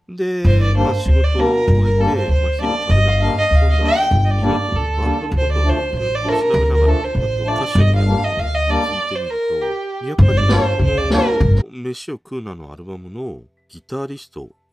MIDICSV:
0, 0, Header, 1, 5, 480
1, 0, Start_track
1, 0, Key_signature, -2, "minor"
1, 0, Tempo, 609756
1, 350, Time_signature, 2, 2, 24, 8
1, 9152, End_track
2, 0, Start_track
2, 0, Title_t, "Violin"
2, 0, Program_c, 0, 40
2, 363, Note_on_c, 0, 72, 84
2, 468, Note_off_c, 0, 72, 0
2, 486, Note_on_c, 0, 74, 74
2, 590, Note_off_c, 0, 74, 0
2, 607, Note_on_c, 0, 72, 74
2, 822, Note_off_c, 0, 72, 0
2, 856, Note_on_c, 0, 72, 78
2, 975, Note_on_c, 0, 74, 74
2, 987, Note_off_c, 0, 72, 0
2, 1102, Note_on_c, 0, 70, 88
2, 1114, Note_off_c, 0, 74, 0
2, 1446, Note_off_c, 0, 70, 0
2, 1452, Note_on_c, 0, 70, 69
2, 1577, Note_on_c, 0, 69, 75
2, 1589, Note_off_c, 0, 70, 0
2, 1684, Note_off_c, 0, 69, 0
2, 1700, Note_on_c, 0, 72, 82
2, 1798, Note_off_c, 0, 72, 0
2, 1821, Note_on_c, 0, 72, 78
2, 2030, Note_off_c, 0, 72, 0
2, 2054, Note_on_c, 0, 74, 84
2, 2292, Note_on_c, 0, 75, 91
2, 2303, Note_off_c, 0, 74, 0
2, 2424, Note_on_c, 0, 77, 74
2, 2436, Note_off_c, 0, 75, 0
2, 2451, Note_on_c, 0, 75, 68
2, 2463, Note_off_c, 0, 77, 0
2, 2521, Note_on_c, 0, 77, 77
2, 2533, Note_off_c, 0, 75, 0
2, 2667, Note_on_c, 0, 75, 87
2, 2679, Note_off_c, 0, 77, 0
2, 2770, Note_off_c, 0, 75, 0
2, 2794, Note_on_c, 0, 77, 80
2, 2919, Note_on_c, 0, 75, 75
2, 2930, Note_off_c, 0, 77, 0
2, 3015, Note_off_c, 0, 75, 0
2, 3029, Note_on_c, 0, 79, 94
2, 3319, Note_off_c, 0, 79, 0
2, 3344, Note_on_c, 0, 75, 54
2, 3390, Note_on_c, 0, 74, 74
2, 3401, Note_off_c, 0, 75, 0
2, 3491, Note_off_c, 0, 74, 0
2, 3508, Note_on_c, 0, 74, 74
2, 3746, Note_on_c, 0, 69, 76
2, 3758, Note_off_c, 0, 74, 0
2, 4090, Note_off_c, 0, 69, 0
2, 4232, Note_on_c, 0, 72, 88
2, 4326, Note_off_c, 0, 72, 0
2, 4346, Note_on_c, 0, 74, 81
2, 4481, Note_on_c, 0, 72, 86
2, 4492, Note_off_c, 0, 74, 0
2, 4697, Note_off_c, 0, 72, 0
2, 4714, Note_on_c, 0, 72, 86
2, 4840, Note_on_c, 0, 74, 81
2, 4852, Note_off_c, 0, 72, 0
2, 4949, Note_on_c, 0, 70, 84
2, 4961, Note_off_c, 0, 74, 0
2, 4977, Note_on_c, 0, 69, 65
2, 4989, Note_off_c, 0, 70, 0
2, 5043, Note_on_c, 0, 70, 90
2, 5055, Note_off_c, 0, 69, 0
2, 5283, Note_off_c, 0, 70, 0
2, 5308, Note_on_c, 0, 70, 68
2, 5421, Note_on_c, 0, 69, 77
2, 5433, Note_off_c, 0, 70, 0
2, 5544, Note_on_c, 0, 72, 79
2, 5556, Note_off_c, 0, 69, 0
2, 5649, Note_off_c, 0, 72, 0
2, 5664, Note_on_c, 0, 72, 77
2, 5889, Note_on_c, 0, 74, 82
2, 5900, Note_off_c, 0, 72, 0
2, 6141, Note_on_c, 0, 75, 87
2, 6153, Note_off_c, 0, 74, 0
2, 6247, Note_off_c, 0, 75, 0
2, 6263, Note_on_c, 0, 77, 74
2, 6487, Note_on_c, 0, 75, 74
2, 6499, Note_off_c, 0, 77, 0
2, 6606, Note_on_c, 0, 77, 85
2, 6618, Note_off_c, 0, 75, 0
2, 6729, Note_on_c, 0, 75, 82
2, 6740, Note_off_c, 0, 77, 0
2, 6848, Note_on_c, 0, 74, 87
2, 6860, Note_off_c, 0, 75, 0
2, 7206, Note_on_c, 0, 72, 74
2, 7217, Note_off_c, 0, 74, 0
2, 7322, Note_on_c, 0, 70, 78
2, 7334, Note_off_c, 0, 72, 0
2, 7566, Note_on_c, 0, 67, 70
2, 7578, Note_off_c, 0, 70, 0
2, 7919, Note_off_c, 0, 67, 0
2, 8047, Note_on_c, 0, 72, 88
2, 8168, Note_on_c, 0, 74, 83
2, 8180, Note_off_c, 0, 72, 0
2, 8289, Note_on_c, 0, 72, 80
2, 8301, Note_off_c, 0, 74, 0
2, 8519, Note_off_c, 0, 72, 0
2, 8530, Note_on_c, 0, 72, 77
2, 8642, Note_on_c, 0, 74, 77
2, 8654, Note_off_c, 0, 72, 0
2, 8753, Note_off_c, 0, 74, 0
2, 8758, Note_on_c, 0, 70, 89
2, 9088, Note_off_c, 0, 70, 0
2, 9127, Note_on_c, 0, 70, 62
2, 9152, Note_off_c, 0, 70, 0
2, 9152, End_track
3, 0, Start_track
3, 0, Title_t, "Accordion"
3, 0, Program_c, 1, 21
3, 584, Note_on_c, 1, 55, 61
3, 589, Note_on_c, 1, 58, 55
3, 597, Note_on_c, 1, 62, 75
3, 707, Note_off_c, 1, 55, 0
3, 709, Note_off_c, 1, 58, 0
3, 714, Note_off_c, 1, 62, 0
3, 1065, Note_on_c, 1, 55, 48
3, 1074, Note_on_c, 1, 58, 49
3, 1078, Note_on_c, 1, 62, 66
3, 1188, Note_off_c, 1, 55, 0
3, 1192, Note_off_c, 1, 58, 0
3, 1194, Note_off_c, 1, 62, 0
3, 1550, Note_on_c, 1, 55, 62
3, 1560, Note_on_c, 1, 58, 61
3, 1563, Note_on_c, 1, 62, 74
3, 1671, Note_off_c, 1, 55, 0
3, 1675, Note_off_c, 1, 58, 0
3, 1677, Note_off_c, 1, 62, 0
3, 2040, Note_on_c, 1, 55, 53
3, 2046, Note_on_c, 1, 58, 53
3, 2053, Note_on_c, 1, 62, 65
3, 2156, Note_off_c, 1, 55, 0
3, 2159, Note_off_c, 1, 58, 0
3, 2162, Note_off_c, 1, 62, 0
3, 2510, Note_on_c, 1, 55, 66
3, 2520, Note_on_c, 1, 58, 59
3, 2526, Note_on_c, 1, 62, 72
3, 2631, Note_off_c, 1, 55, 0
3, 2636, Note_off_c, 1, 58, 0
3, 2639, Note_off_c, 1, 62, 0
3, 2983, Note_on_c, 1, 55, 60
3, 2994, Note_on_c, 1, 58, 55
3, 2998, Note_on_c, 1, 62, 62
3, 3108, Note_off_c, 1, 55, 0
3, 3113, Note_off_c, 1, 58, 0
3, 3115, Note_off_c, 1, 62, 0
3, 3468, Note_on_c, 1, 55, 64
3, 3473, Note_on_c, 1, 58, 53
3, 3481, Note_on_c, 1, 62, 78
3, 3590, Note_off_c, 1, 55, 0
3, 3593, Note_off_c, 1, 58, 0
3, 3597, Note_off_c, 1, 62, 0
3, 3948, Note_on_c, 1, 55, 47
3, 3958, Note_on_c, 1, 58, 51
3, 3966, Note_on_c, 1, 62, 58
3, 4071, Note_off_c, 1, 55, 0
3, 4076, Note_off_c, 1, 58, 0
3, 4079, Note_off_c, 1, 62, 0
3, 4425, Note_on_c, 1, 53, 59
3, 4432, Note_on_c, 1, 57, 58
3, 4436, Note_on_c, 1, 62, 68
3, 4549, Note_off_c, 1, 53, 0
3, 4553, Note_off_c, 1, 57, 0
3, 4555, Note_off_c, 1, 62, 0
3, 4898, Note_on_c, 1, 53, 59
3, 4909, Note_on_c, 1, 57, 56
3, 4914, Note_on_c, 1, 62, 62
3, 5026, Note_off_c, 1, 53, 0
3, 5031, Note_off_c, 1, 57, 0
3, 5034, Note_off_c, 1, 62, 0
3, 5375, Note_on_c, 1, 53, 63
3, 5384, Note_on_c, 1, 57, 52
3, 5388, Note_on_c, 1, 62, 63
3, 5504, Note_off_c, 1, 53, 0
3, 5509, Note_off_c, 1, 57, 0
3, 5511, Note_off_c, 1, 62, 0
3, 5856, Note_on_c, 1, 53, 55
3, 5865, Note_on_c, 1, 57, 49
3, 5865, Note_on_c, 1, 62, 64
3, 5985, Note_off_c, 1, 53, 0
3, 5989, Note_off_c, 1, 57, 0
3, 5989, Note_off_c, 1, 62, 0
3, 6338, Note_on_c, 1, 55, 57
3, 6341, Note_on_c, 1, 58, 63
3, 6349, Note_on_c, 1, 62, 67
3, 6466, Note_off_c, 1, 55, 0
3, 6467, Note_off_c, 1, 58, 0
3, 6471, Note_off_c, 1, 62, 0
3, 6828, Note_on_c, 1, 55, 54
3, 6835, Note_on_c, 1, 58, 59
3, 6843, Note_on_c, 1, 62, 68
3, 6950, Note_off_c, 1, 55, 0
3, 6954, Note_off_c, 1, 58, 0
3, 6958, Note_off_c, 1, 62, 0
3, 8267, Note_on_c, 1, 55, 64
3, 8272, Note_on_c, 1, 58, 58
3, 8276, Note_on_c, 1, 62, 78
3, 8389, Note_off_c, 1, 55, 0
3, 8391, Note_off_c, 1, 58, 0
3, 8393, Note_off_c, 1, 62, 0
3, 8740, Note_on_c, 1, 55, 63
3, 8751, Note_on_c, 1, 58, 52
3, 8753, Note_on_c, 1, 62, 75
3, 8865, Note_off_c, 1, 55, 0
3, 8870, Note_off_c, 1, 58, 0
3, 8871, Note_off_c, 1, 62, 0
3, 9152, End_track
4, 0, Start_track
4, 0, Title_t, "Upright bass"
4, 0, Program_c, 2, 32
4, 350, Note_on_c, 2, 31, 93
4, 638, Note_off_c, 2, 31, 0
4, 832, Note_on_c, 2, 38, 78
4, 1119, Note_off_c, 2, 38, 0
4, 1319, Note_on_c, 2, 31, 95
4, 1605, Note_off_c, 2, 31, 0
4, 1793, Note_on_c, 2, 38, 67
4, 2081, Note_off_c, 2, 38, 0
4, 2278, Note_on_c, 2, 31, 92
4, 2564, Note_off_c, 2, 31, 0
4, 2761, Note_on_c, 2, 38, 75
4, 3047, Note_off_c, 2, 38, 0
4, 3235, Note_on_c, 2, 31, 90
4, 3523, Note_off_c, 2, 31, 0
4, 3717, Note_on_c, 2, 38, 74
4, 4004, Note_off_c, 2, 38, 0
4, 4184, Note_on_c, 2, 38, 97
4, 4475, Note_off_c, 2, 38, 0
4, 4666, Note_on_c, 2, 33, 70
4, 4956, Note_off_c, 2, 33, 0
4, 5146, Note_on_c, 2, 38, 104
4, 5436, Note_off_c, 2, 38, 0
4, 5627, Note_on_c, 2, 33, 78
4, 5917, Note_off_c, 2, 33, 0
4, 6102, Note_on_c, 2, 31, 102
4, 6393, Note_off_c, 2, 31, 0
4, 6589, Note_on_c, 2, 38, 62
4, 6878, Note_off_c, 2, 38, 0
4, 8017, Note_on_c, 2, 31, 100
4, 8309, Note_off_c, 2, 31, 0
4, 8496, Note_on_c, 2, 38, 72
4, 8787, Note_off_c, 2, 38, 0
4, 8979, Note_on_c, 2, 31, 101
4, 9152, Note_off_c, 2, 31, 0
4, 9152, End_track
5, 0, Start_track
5, 0, Title_t, "Drums"
5, 8020, Note_on_c, 9, 36, 90
5, 8099, Note_off_c, 9, 36, 0
5, 8259, Note_on_c, 9, 38, 79
5, 8338, Note_off_c, 9, 38, 0
5, 8498, Note_on_c, 9, 36, 57
5, 8576, Note_off_c, 9, 36, 0
5, 8740, Note_on_c, 9, 38, 67
5, 8819, Note_off_c, 9, 38, 0
5, 8978, Note_on_c, 9, 36, 81
5, 9057, Note_off_c, 9, 36, 0
5, 9098, Note_on_c, 9, 38, 27
5, 9152, Note_off_c, 9, 38, 0
5, 9152, End_track
0, 0, End_of_file